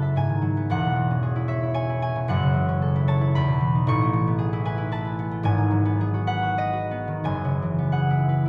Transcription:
0.00 0.18 F#1 medium
0.00 0.19 F#2 medium
0.00 0.18 C#3 medium
0.00 0.41 F#3 medium
0.00 0.18 A3 medium
0.00 0.18 E4 medium
0.00 0.71 F#4 medium
0.00 0.18 A4 medium
0.00 0.18 E5 medium
0.00 0.18 A5 medium
0.00 0.46 B5 loud
0.16 0.72 G#2 medium
0.16 1.73 G#5 medium
0.29 0.72 D#3 soft
0.42 0.71 F#3 medium
0.57 2.30 B3 medium
0.70 2.30 E1 medium
0.70 2.30 E2 medium
0.70 2.05 F#5 loud
0.85 2.14 B2 medium
0.96 2.30 E3 medium
1.11 2.02 C#4 medium
1.23 2.30 G#4 medium
1.36 1.61 E4 medium
1.48 1.73 C#5 medium
1.48 5.38 E5 loud
1.63 1.88 E4 medium
1.74 3.07 C#5 medium
1.74 2.01 G#5 loud
1.89 2.94 E4 medium
2.02 2.67 C#4 medium
2.02 2.30 G#5 loud
2.16 2.30 B2 medium
2.28 3.36 F#1 medium
2.28 3.37 F#2 medium
2.28 3.37 F#5 loud
2.43 3.37 C#3 medium
2.54 3.36 E3 medium
2.69 3.37 C#4 medium
2.82 3.37 A4 medium
2.96 3.20 E4 medium
3.08 3.36 C#5 medium
3.08 3.36 A5 loud
3.21 4.52 E4 medium
3.35 3.89 E2 medium
3.35 7.25 B5 loud
3.48 3.89 B2 medium
3.61 3.88 E3 medium
3.75 3.89 D#4 medium
3.87 5.47 A1 medium
3.87 5.48 A2 medium
3.87 5.48 C#6 loud
4.02 5.30 A3 medium
4.13 5.47 E3 medium
4.27 5.18 B3 medium
4.38 5.99 G#4 medium
4.53 4.77 E4 medium
4.65 4.90 B4 medium
4.65 5.44 G#5 loud
4.78 5.04 E4 medium
4.92 6.26 B4 medium
4.92 5.47 A5 loud
5.05 5.47 E4 medium
5.19 5.84 B3 medium
5.31 5.47 A3 medium
5.43 7.30 G#1 medium
5.43 7.30 G#2 medium
5.43 7.23 G#5 loud
5.58 7.06 D#3 medium
5.71 8.48 F#3 medium
5.85 6.90 B3 medium
6.01 7.92 G#4 medium
6.14 6.41 F#4 medium
6.27 6.57 B4 medium
6.27 7.91 F#5 loud
6.42 6.72 F#4 medium
6.57 8.28 B4 medium
6.57 7.30 D#5 loud
6.73 8.48 F#4 medium
6.91 7.77 B3 medium
7.08 7.29 D#3 medium
7.24 8.48 F#1 medium
7.24 8.48 F#2 medium
7.24 8.40 G#5 loud
7.45 8.48 C#3 medium
7.62 8.48 E3 medium
7.78 8.48 B3 medium
7.92 8.48 G#4 medium
7.92 8.48 F#5 medium
8.10 8.44 E4 medium
8.29 8.48 B4 medium

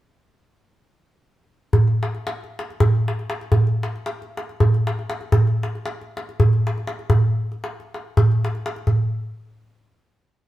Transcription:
1.73 darbuka dum medium
1.88 darbuka tek soft
2.03 darbuka tek medium
2.15 darbuka tek soft
2.27 darbuka tek medium
2.44 darbuka tek soft
2.59 darbuka tek medium
2.70 darbuka tek soft
2.80 darbuka dum loud
2.95 darbuka tek soft
3.08 darbuka tek medium
3.19 darbuka tek soft
3.30 darbuka tek medium
3.41 darbuka tek soft
3.52 darbuka dum medium
3.67 darbuka tek soft
3.83 darbuka tek medium
3.96 darbuka tek soft
4.06 darbuka tek medium
4.22 darbuka tek soft
4.37 darbuka tek medium
4.49 darbuka tek soft
4.60 darbuka dum medium
4.74 darbuka tek soft
4.87 darbuka tek medium
4.99 darbuka tek soft
5.10 darbuka tek medium
5.21 darbuka tek soft
5.32 darbuka dum loud
5.47 darbuka tek soft
5.63 darbuka tek medium
5.75 darbuka tek soft
5.86 darbuka tek medium
6.01 darbuka tek soft
6.17 darbuka tek medium
6.29 darbuka tek soft
6.40 darbuka dum loud
6.53 darbuka tek soft
6.67 darbuka tek medium
6.78 darbuka tek soft
6.87 darbuka tek medium
6.99 darbuka tek soft
7.10 darbuka dum loud
7.52 darbuka tek soft
7.64 darbuka tek medium
7.80 darbuka tek soft
7.94 darbuka tek medium
8.17 darbuka dum medium
8.32 darbuka tek soft
8.45 darbuka tek medium
8.55 darbuka tek soft
8.66 darbuka tek medium
8.76 darbuka tek soft
8.87 darbuka dum medium

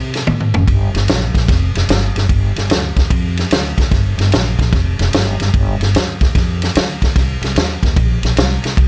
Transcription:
0.00 0.21 C3 medium
0.14 snare soft
0.14 ride medium
0.27 0.50 A2 medium
0.27 high tom medium
0.40 mid tom medium
0.54 0.66 F#1 medium
0.54 floor tom loud
0.68 0.90 G1 medium
0.68 kick loud
0.68 ride medium
0.94 1.06 G1 medium
0.94 snare soft
0.94 ride medium
1.08 1.30 A#1 medium
1.08 snare loud
1.08 ride medium
1.35 1.46 A#1 medium
1.35 kick medium
1.35 snare soft
1.35 ride medium
1.48 1.71 F1 medium
1.48 kick loud
1.48 snare soft
1.48 ride medium
1.75 1.87 F1 medium
1.75 snare soft
1.75 ride medium
1.89 2.11 G1 medium
1.89 snare loud
1.89 ride medium
2.15 2.27 G1 medium
2.15 snare soft
2.15 ride medium
2.29 2.52 G1 medium
2.29 kick loud
2.29 ride medium
2.56 2.68 G1 medium
2.56 snare soft
2.56 ride medium
2.70 2.93 D2 medium
2.70 snare loud
2.70 ride medium
2.96 3.08 D2 medium
2.96 kick medium
2.96 snare soft
2.96 ride medium
3.10 3.45 F2 loud
3.10 kick loud
3.10 ride medium
3.37 snare soft
3.37 ride medium
3.51 3.73 D2 medium
3.51 snare loud
3.51 ride medium
3.78 3.89 D2 medium
3.78 kick medium
3.78 snare soft
3.78 ride medium
3.91 4.14 G1 medium
3.91 kick loud
3.91 snare soft
3.91 ride medium
4.18 4.30 G1 medium
4.18 snare soft
4.18 ride medium
4.32 4.54 A#1 medium
4.32 snare loud
4.32 ride medium
4.59 4.71 A#1 medium
4.59 kick medium
4.59 snare soft
4.59 ride medium
4.73 4.95 F1 medium
4.73 kick loud
4.73 snare soft
4.73 ride medium
4.99 5.11 F1 medium
4.99 snare soft
4.99 ride medium
5.13 5.36 G1 medium
5.13 snare loud
5.13 ride medium
5.40 5.52 G1 medium
5.40 snare soft
5.40 ride medium
5.54 5.76 G1 medium
5.54 kick loud
5.54 ride medium
5.80 5.92 G1 medium
5.80 snare soft
5.80 ride medium
5.94 6.16 D2 medium
5.94 snare loud
5.94 ride medium
6.21 6.33 D2 medium
6.21 kick medium
6.21 snare soft
6.21 ride medium
6.35 6.69 F2 medium
6.35 kick loud
6.35 snare soft
6.35 ride medium
6.62 snare soft
6.62 ride medium
6.75 6.97 D2 medium
6.75 snare loud
6.75 ride medium
7.02 7.14 D2 medium
7.02 kick medium
7.02 snare soft
7.02 ride medium
7.16 7.38 C2 medium
7.16 kick loud
7.16 snare soft
7.16 ride medium
7.42 7.53 C2 medium
7.42 snare soft
7.42 ride medium
7.55 7.78 D#2 medium
7.55 snare loud
7.55 ride medium
7.83 7.94 D#2 medium
7.83 kick medium
7.83 snare soft
7.83 ride medium
7.96 8.19 A#1 medium
7.96 kick loud
7.96 ride medium
8.23 8.34 A#1 medium
8.23 snare soft
8.23 ride medium
8.36 8.59 C2 medium
8.36 snare loud
8.36 ride medium
8.63 8.75 C2 medium
8.63 snare soft
8.63 ride medium
8.77 8.87 C2 medium
8.77 kick loud
8.77 ride medium

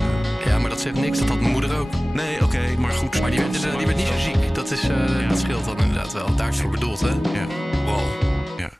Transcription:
0.00 0.34 A1 medium
0.00 2.37 C#3 medium
0.00 0.89 E3 loud
0.00 0.19 F#3 loud
0.00 0.90 G#3 medium
0.00 0.90 B3 medium
0.00 2.37 B3 medium
0.00 0.91 C#4 loud
0.00 6.24 G#4 medium
0.24 0.82 F#3 loud
0.24 closed hi-hat medium
0.24 tambourine medium
0.47 0.65 A1 loud
0.47 kick loud
0.47 closed hi-hat medium
0.47 tambourine soft
0.73 closed hi-hat medium
0.73 tambourine soft
0.94 2.37 E3 loud
0.94 2.38 G#3 medium
0.94 2.38 B3 medium
0.94 2.39 C#4 loud
0.94 closed hi-hat loud
1.21 1.82 A1 medium
1.21 1.40 F#3 medium
1.21 closed hi-hat medium
1.21 tambourine medium
1.44 snare loud
1.44 closed hi-hat medium
1.44 tambourine medium
1.70 closed hi-hat medium
1.70 tambourine soft
1.93 2.10 E1 medium
1.93 closed hi-hat loud
2.18 closed hi-hat medium
2.18 tambourine medium
2.40 3.03 E1 loud
2.40 6.24 F#3 medium
2.40 8.17 D#4 medium
2.40 kick loud
2.40 closed hi-hat medium
2.40 tambourine soft
2.67 closed hi-hat medium
2.67 tambourine soft
2.89 3.05 F#3 medium
2.89 closed hi-hat loud
3.13 3.31 E1 medium
3.13 4.76 F#3 loud
3.13 3.29 F#3 medium
3.13 4.77 G#3 medium
3.13 4.77 B3 medium
3.13 4.78 D#4 loud
3.13 closed hi-hat medium
3.13 tambourine medium
3.38 snare loud
3.38 closed hi-hat medium
3.38 tambourine soft
3.62 4.59 C#3 loud
3.62 closed hi-hat medium
3.62 tambourine soft
3.86 4.21 E1 loud
3.86 kick medium
3.86 closed hi-hat medium
4.11 closed hi-hat medium
4.11 tambourine medium
4.34 4.52 E1 loud
4.34 kick loud
4.34 closed hi-hat loud
4.34 tambourine soft
4.59 closed hi-hat medium
4.59 tambourine soft
4.82 5.69 B1 medium
4.82 6.25 F#3 loud
4.82 6.25 G#3 medium
4.82 6.25 B3 medium
4.82 6.26 C#4 loud
4.82 closed hi-hat medium
5.08 closed hi-hat medium
5.08 tambourine medium
5.30 snare loud
5.30 closed hi-hat medium
5.30 tambourine soft
5.56 snare soft
5.56 closed hi-hat soft
5.56 tambourine soft
5.79 5.97 E1 medium
5.79 kick loud
5.79 closed hi-hat medium
6.04 closed hi-hat medium
6.04 tambourine medium
6.28 6.90 C#2 loud
6.28 8.60 E3 medium
6.28 8.60 B4 medium
6.28 kick loud
6.28 closed hi-hat medium
6.28 tambourine soft
6.54 closed hi-hat medium
6.54 tambourine soft
6.77 closed hi-hat medium
7.00 7.18 C#2 loud
7.00 8.60 E3 loud
7.00 8.60 G#3 medium
7.00 8.60 B3 medium
7.00 8.60 D#4 loud
7.00 closed hi-hat medium
7.00 tambourine soft
7.24 snare loud
7.24 closed hi-hat medium
7.24 tambourine soft
7.50 7.93 F#3 loud
7.50 closed hi-hat medium
7.50 tambourine soft
7.73 8.08 C#2 loud
7.73 closed hi-hat medium
7.98 8.56 F#3 loud
7.98 closed hi-hat medium
7.98 tambourine medium
8.21 8.39 C#2 loud
8.21 8.60 D#4 medium
8.21 kick loud
8.21 closed hi-hat medium
8.21 tambourine soft
8.47 closed hi-hat medium
8.47 tambourine soft

